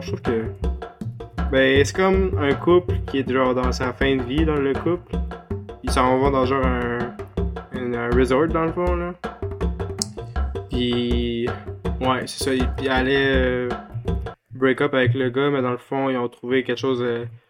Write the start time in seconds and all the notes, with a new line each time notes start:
0.08 djembe tone
0.25 bombo rim, cowbell, djembe slap, high conga, djembe tone
0.44 bombo rim, djembe tone
0.62 bombo low, cowbell, low conga, djembe bass
0.82 bombo rim, cowbell, djembe slap
1.01 high conga
1.20 cowbell, djembe slap, djembe tone
1.38 bombo rim, bombo low, djembe slap, low conga
1.57 cowbell
1.76 bombo rim, cowbell, djembe slap, high conga, djembe bass
1.95 bombo rim, djembe slap, djembe tone, high conga
2.14 bombo low, cowbell, djembe tone, low conga
2.33 djembe bass
2.51 bombo rim, cowbell, djembe slap, high conga
2.70 bombo rim, djembe tone
2.88 bombo low, cowbell, djembe bass, low conga
3.08 bombo rim, cowbell, djembe slap
3.27 high conga, djembe tone
3.45 cowbell, djembe slap, djembe tone
3.63 bombo rim, bombo low, djembe slap, low conga
3.83 cowbell, djembe slap
4.01 bombo rim, cowbell, djembe slap, high conga, djembe bass
4.19 bombo rim, djembe slap, djembe tone, high conga
4.37 bombo low, cowbell, djembe slap, low conga
4.57 djembe slap
4.74 bombo rim, cowbell, djembe slap, djembe tone, high conga
4.94 bombo rim, djembe tone
5.13 bombo low, cowbell, djembe slap, low conga, djembe bass
5.31 bombo rim, cowbell, djembe slap, high conga
5.50 bombo rim, high conga, djembe tone
5.69 bombo rim, cowbell, high conga, djembe tone
5.87 bombo rim, bombo low, djembe slap, low conga
6.07 cowbell
6.25 cowbell, djembe slap, high conga, djembe bass
6.43 bombo rim, djembe slap, djembe tone
6.63 bombo rim, bombo low, cowbell, high conga, low conga
6.82 djembe slap, djembe bass
7.00 bombo rim, cowbell, djembe slap, high conga
7.19 bombo rim, djembe slap
7.37 bombo low, cowbell, djembe tone, low conga, djembe bass
7.56 bombo rim, cowbell, djembe slap
7.74 djembe slap, high conga
7.93 cowbell, djembe slap, djembe tone
8.12 bombo rim, bombo low, djembe slap, low conga
8.31 cowbell
8.48 bombo rim, cowbell, djembe slap, high conga, djembe bass
8.68 bombo rim, djembe slap, high conga, djembe tone
8.86 bombo low, cowbell, low conga
9.24 bombo rim, cowbell, djembe slap, high conga
9.42 bombo rim, djembe tone
9.51 djembe tone
9.61 bombo low, cowbell, djembe slap, djembe bass, low conga
9.80 bombo rim, cowbell, djembe slap, djembe tone
9.89 djembe tone
9.99 djembe slap, high conga
10.17 cowbell, djembe slap, djembe tone
10.36 bombo rim, bombo low
10.55 cowbell, djembe tone
10.73 bombo rim, cowbell, djembe slap, djembe tone, high conga, djembe bass
10.91 djembe slap, djembe tone
10.93 bombo rim, djembe slap, high conga
11.10 bombo low, cowbell, djembe slap, low conga
11.47 bombo rim, cowbell, djembe slap, high conga, djembe tone
11.66 bombo rim, djembe tone
11.85 bombo low, cowbell, djembe slap, low conga, djembe bass
12.03 cowbell, djembe slap
12.04 bombo rim, djembe slap
12.22 high conga
12.41 cowbell, djembe slap, djembe tone
12.59 bombo rim, bombo low, djembe slap, djembe tone, low conga
12.78 cowbell, djembe slap
12.96 bombo rim, cowbell, djembe slap, high conga, djembe bass
13.15 bombo rim, djembe slap, djembe tone, high conga
13.34 bombo low, cowbell, low conga
13.70 bombo rim, cowbell, djembe slap, high conga
13.90 bombo rim, djembe tone
14.08 bombo low, cowbell, djembe slap, djembe tone, djembe bass, low conga
14.26 bombo rim, cowbell, djembe slap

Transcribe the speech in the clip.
Je trouve que. Ben, c'est comme un couple qui est genre dans sa fin de vie, dans le couple. Ils s'en vont dans genre un, un, un resort, dans le fond, là. Puis. Ouais, c'est ça. Puis elle allait euh, break up avec le gars, mais dans le fond, ils ont trouvé quelque chose euh,